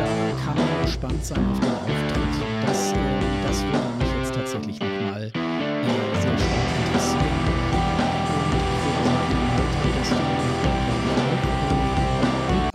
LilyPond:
<<
  \new Staff \with { instrumentName = "Overdriven electric guitar" } { \time 4/4 \key e \minor \tempo 4 = 113 <a e' a'>8 <c g>8 <e b e'>8 r4 <c g>8 r8 <d a d'>8 | <d a d'>8 <a e' a'>8 <g d' g'>4 <g d' g'>8 <g d' g'>8 r8 <c' g' c''>8~ | <c' g' c''>8 <d a>8 <g d' g'>8 r8 <e b e'>8 <d a d'>8 <c g c'>8 <d a d'>8 | <e, b, e g b g'>8 <e g b g'>8 <e, b, e g b g'>8 <e g b g'>4 <e g b g'>8 <e g b g'>4 |
<e, b, e g b g'>8 <e g b g'>8 <e, b, e g b g'>8 <e g b g'>4 <e g b g'>8 <e g b g'>4 | <c e g c' g'>8 <g c' g'>8 <c e g c' g'>8 <g c' g'>4 <g c' g'>8 <e g c' g'>8 <d a d' fis'>8 | }
  \new Staff \with { instrumentName = "Picked electric bass" } { \clef bass \time 4/4 \key e \minor a,8 c,8 e,8 r4 c,8 r8 d,8 | d,8 a,8 g,4 g,8 g,8 r8 c8 | r1 | e,,8 e,,8 e,,8 e,,8 e,,8 e,,8 e,,8 e,,8 |
e,,8 e,,8 e,,8 e,,8 e,,8 e,,8 e,,8 e,,8 | c,8 c,8 c,8 c,8 c,8 c,8 c,8 d,8 | }
  \new DrumStaff \with { instrumentName = "Drums" } \drummode { \time 4/4 hho4 <hho sn>8 bd8 <hho bd>8 bd8 <hho sn>4 | <hho bd>4 <hho sn>8 bd8 <hho bd>8 bd8 <hho sn>8 bd8 | r4 r4 r4 sn8 toml16 tomfh16 | <cymc bd>8 hho8 <hho sn>8 <hho bd>8 <hho bd>8 <hho bd>8 <hho sn>8 hho8 |
<hho bd>8 hho16 sn16 <hho sn>8 <hho bd>8 <hho bd>8 <hho bd>8 <hho sn>8 hho8 | <hho bd>8 hho16 sn16 <hho sn>8 <hho bd>8 <hho bd>8 <hho bd>8 <hho sn>8 <hho bd>8 | }
>>